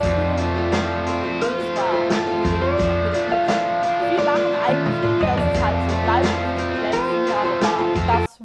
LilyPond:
<<
  \new Staff \with { instrumentName = "Clean electric guitar" } { \time 4/4 \key f \major \tempo 4 = 87 d''2 c''8. c''16 a'8. d''16~ | d''8. f''16 f''4 d''4 r8 ees''16 d''16~ | d''2 c''8. c''16 a'8. a'16 | }
  \new Staff \with { instrumentName = "Overdriven electric guitar" } { \time 4/4 \key f \major f,8 a8 f8 c'8 f'8 a8 f'8 c'8 | f8 a8 f8 d'8 f'8 a8 f'8 d'8 | f,8 a8 f8 c'8 f'8 a8 f'8 c'8 | }
  \new Staff \with { instrumentName = "Twelve-string acoustic guitar" } { \time 4/4 \key f \major <f, c f a c' f'>8 <f a c' f'>16 <f a c' f'>16 <f, c f a c' f'>8 <f a c' f'>16 <f a c' f'>8 <f a c' f'>16 <f a c' f'>16 <f a c' f'>8 <f, c f a c' f'>16 <f a c' f'>16 <f a c' f'>16 | <f a d' f'>8 <f a d' f'>16 <a d' f'>16 <f a d' f'>8 <f a d' f'>16 <a d' f'>8 <a d' f'>16 <f a d' f'>16 <a d' f'>8 <f a d' f'>16 <f a d' f'>8 | <f, c f a c' f'>8 <f a c' f'>16 <f a c' f'>16 <f, c f a c' f'>8 <f a c' f'>16 <f a c' f'>8 <f a c' f'>16 <f a c' f'>16 <f a c' f'>8 <f, c f a c' f'>16 <f a c' f'>16 <f a c' f'>16 | }
  \new Staff \with { instrumentName = "Fingered electric bass" } { \clef bass \time 4/4 \key f \major f,2 r4. f,8 | f,8 r2 r8. a,16 g,16 f,16 | f,2 r4. f,8 | }
  \new DrumStaff \with { instrumentName = "Drums" } \drummode { \time 4/4 <hh bd>8 hh8 <hh sn>8 hh8 hh8 hh8 <hh sn>8 <hh bd>8 | <hh bd>8 hh8 <hh sn>8 hh8 sn16 sn8 tommh16 toml8 tomfh16 tomfh16 | <hh bd>8 hh8 <hh sn>8 hh8 hh8 hh8 <hh sn>8 <hh bd>8 | }
>>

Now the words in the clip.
führen. Und zwar in dem, mit, mit viel Lachen eigentlich, dass es halt so bleibt, wie es die letzten Jahre war. Das